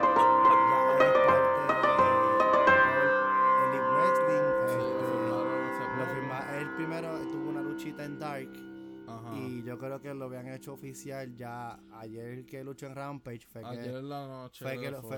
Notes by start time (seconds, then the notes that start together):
Already playing: C2 G2 C3 D5 F5
0.03 C5
0.15 A#4, tabla na
0.31 C3
0.44 C5, tabla tin
0.72 tabla na
0.84 C3
1.00 D#5, tabla na
1.14 D5, tabla te
1.28 C5, tabla na, tabla ge
1.36 C2
1.69 D#5, tabla na
1.83 D5, tabla te
1.89 G2
1.98 C5, tabla na, tabla ge
2.40 C3 D#5, tabla na
2.53 D5, tabla te
2.67 G2 C5, tabla na, tabla ge
3.19 C3
3.73 C3
4.27 C2
4.79 G2
5.32 C3
5.85 C3
6.38 C2